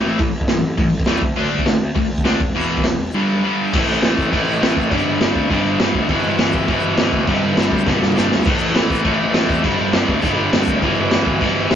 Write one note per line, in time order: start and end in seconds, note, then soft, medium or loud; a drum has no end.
0.00 0.18 A2 medium
0.00 0.19 E3 medium
0.00 0.19 A3 loud
0.06 0.15 A1 medium
0.19 0.29 A1 medium
0.19 0.33 A2 medium
0.19 0.33 E3 medium
0.19 kick loud
0.19 open hi-hat medium
0.35 0.44 A1 medium
0.41 kick medium
0.48 0.59 A1 medium
0.48 0.62 A2 medium
0.48 0.63 E3 medium
0.48 snare loud
0.48 open hi-hat medium
0.64 0.73 A1 medium
0.77 0.88 A1 loud
0.77 0.91 A2 medium
0.77 0.92 E3 medium
0.77 kick loud
0.77 open hi-hat medium
0.93 1.03 A1 medium
1.00 kick medium
1.06 1.22 E2 medium
1.06 1.21 A2 medium
1.06 1.21 E3 medium
1.06 1.22 A3 loud
1.06 snare loud
1.06 open hi-hat medium
1.22 1.32 D2 medium
1.22 kick loud
1.36 1.47 D2 medium
1.36 1.65 D3 medium
1.36 1.66 A3 medium
1.36 1.66 D4 loud
1.36 open hi-hat medium
1.51 1.61 D2 medium
1.59 kick medium
1.66 1.76 D2 medium
1.66 1.80 D3 medium
1.66 1.80 A3 medium
1.66 snare loud
1.66 open hi-hat medium
1.81 1.91 D2 loud
1.95 2.06 D2 medium
1.95 2.09 D3 medium
1.95 2.09 A3 medium
1.95 kick loud
1.95 open hi-hat medium
2.10 2.20 D2 medium
2.18 kick medium
2.24 2.35 D2 medium
2.24 2.39 D3 medium
2.24 2.39 A3 medium
2.24 2.39 D4 loud
2.24 snare loud
2.24 open hi-hat medium
2.40 2.50 E1 medium
2.40 kick loud
2.55 2.65 E1 medium
2.55 2.83 E2 medium
2.55 2.84 B2 loud
2.55 2.84 E3 loud
2.55 open hi-hat medium
2.69 2.79 E1 medium
2.77 kick medium
2.84 2.94 E1 medium
2.84 2.98 E2 medium
2.84 2.98 B2 medium
2.84 snare loud
2.84 open hi-hat medium
3.00 3.09 E1 medium
3.14 3.43 G2 medium
3.14 3.43 D3 loud
3.14 3.43 G3 loud
3.44 3.72 G2 medium
3.44 3.72 D3 medium
3.44 3.73 G3 loud
3.73 3.83 A1 loud
3.73 4.02 A2 loud
3.73 4.02 E3 medium
3.73 4.01 A3 loud
3.73 kick loud
3.73 crash loud
3.73 crash medium
3.88 3.98 A1 medium
4.02 4.13 A1 loud
4.02 4.30 A2 medium
4.02 4.31 E3 medium
4.02 4.31 A3 medium
4.02 snare loud
4.02 crash medium
4.18 4.28 A1 loud
4.18 kick medium
4.32 4.42 A1 loud
4.32 4.61 A2 loud
4.32 4.61 E3 loud
4.32 4.60 A3 loud
4.32 kick loud
4.32 crash medium
4.48 4.57 A1 loud
4.62 4.72 A1 medium
4.62 4.91 A2 medium
4.62 4.91 E3 medium
4.62 4.90 A3 loud
4.62 snare loud
4.62 crash medium
4.77 4.87 A1 medium
4.77 kick medium
4.91 5.01 G1 loud
4.91 5.21 G2 loud
4.91 5.20 D3 loud
4.91 5.20 G3 loud
4.91 kick loud
4.91 crash medium
5.06 5.16 G1 medium
5.21 5.30 G1 loud
5.21 5.50 G2 medium
5.21 5.49 D3 medium
5.21 5.51 G3 medium
5.21 snare loud
5.21 crash medium
5.36 5.45 D2 medium
5.36 kick medium
5.50 5.60 G1 loud
5.50 5.80 G2 loud
5.50 5.78 D3 loud
5.50 5.79 G3 loud
5.50 kick loud
5.50 crash medium
5.65 5.75 G1 medium
5.79 5.90 G1 loud
5.79 6.08 G2 medium
5.79 6.09 D3 medium
5.79 6.09 G3 medium
5.79 snare loud
5.79 crash medium
5.94 6.04 D2 loud
5.94 kick medium
6.09 6.19 G1 loud
6.09 6.38 E2 loud
6.09 6.38 B2 loud
6.09 6.37 E3 loud
6.09 kick loud
6.09 crash medium
6.25 6.35 G1 medium
6.38 6.49 G1 loud
6.38 6.66 E2 medium
6.38 6.67 B2 medium
6.38 6.67 E3 loud
6.38 snare loud
6.38 crash medium
6.54 6.64 G1 loud
6.54 kick loud
6.68 6.78 G1 loud
6.68 6.97 E2 medium
6.68 6.97 B2 loud
6.68 6.97 E3 loud
6.68 kick loud
6.68 crash medium
6.84 6.93 G1 medium
6.98 7.08 G1 loud
6.98 7.27 E2 medium
6.98 7.27 B2 medium
6.98 7.27 E3 loud
6.98 snare loud
6.98 crash medium
7.13 7.23 D2 loud
7.13 kick medium
7.27 7.37 G1 loud
7.27 7.57 G2 loud
7.27 7.56 D3 loud
7.27 7.56 G3 loud
7.27 kick loud
7.27 crash medium
7.43 7.52 G1 loud
7.57 7.67 G1 medium
7.57 7.85 G2 medium
7.57 7.86 D3 medium
7.57 7.86 G3 loud
7.57 snare loud
7.57 crash medium
7.72 7.82 D2 loud
7.72 kick medium
7.86 7.96 G1 medium
7.86 8.16 G2 loud
7.86 8.15 D3 loud
7.86 8.15 G3 loud
7.86 kick loud
7.86 snare medium
8.02 8.12 G1 medium
8.02 snare medium
8.16 8.27 G1 medium
8.16 8.45 G2 medium
8.16 8.45 D3 medium
8.16 8.45 G3 loud
8.16 snare loud
8.32 8.41 D2 medium
8.32 snare medium
8.45 8.56 A1 medium
8.45 8.74 A2 loud
8.45 8.74 E3 loud
8.45 8.74 A3 loud
8.45 kick loud
8.45 crash loud
8.45 crash medium
8.61 8.71 A1 loud
8.75 8.85 A1 loud
8.75 9.03 A2 medium
8.75 9.04 E3 medium
8.75 9.04 A3 medium
8.75 snare loud
8.75 crash medium
8.90 9.00 A1 medium
8.90 kick medium
9.04 9.15 A1 loud
9.04 9.34 A2 loud
9.04 9.33 E3 loud
9.04 9.33 A3 loud
9.04 kick loud
9.04 crash medium
9.21 9.30 A1 loud
9.34 9.45 A1 medium
9.34 9.63 A2 medium
9.34 9.63 E3 medium
9.34 9.63 A3 medium
9.34 snare loud
9.34 crash medium
9.49 9.59 E2 loud
9.49 kick medium
9.63 9.74 G1 medium
9.63 9.94 G2 loud
9.63 9.93 D3 loud
9.63 9.93 G3 loud
9.63 kick loud
9.63 crash medium
9.79 9.89 G1 medium
9.93 10.03 G1 loud
9.93 10.22 G2 medium
9.93 10.22 D3 medium
9.93 10.23 G3 loud
9.93 snare loud
9.93 crash medium
10.08 10.18 D2 medium
10.08 kick medium
10.23 10.33 G1 loud
10.23 10.52 G2 loud
10.23 10.52 D3 loud
10.23 10.51 G3 loud
10.23 kick loud
10.23 crash medium
10.38 10.47 G1 medium
10.53 10.62 G1 medium
10.53 10.81 G2 medium
10.53 10.81 D3 medium
10.53 10.81 G3 loud
10.53 snare loud
10.53 crash medium
10.68 10.77 D2 medium
10.68 kick loud
10.82 10.92 G1 loud
10.82 11.11 E2 loud
10.82 11.11 B2 loud
10.82 11.11 E3 loud
10.82 kick loud
10.82 crash medium
10.98 11.07 G1 medium
11.11 11.22 G1 medium
11.11 11.40 E2 medium
11.11 11.41 B2 medium
11.11 11.41 E3 loud
11.11 snare loud
11.11 crash medium
11.26 11.36 G1 medium
11.26 kick medium
11.41 11.51 G1 loud
11.41 11.70 E2 loud
11.41 11.70 B2 loud
11.41 11.69 E3 loud
11.41 kick loud
11.41 crash medium
11.56 11.65 G1 medium
11.70 11.74 G1 medium
11.70 11.74 E2 medium
11.70 11.74 B2 medium
11.70 11.74 E3 medium
11.70 snare loud
11.70 crash medium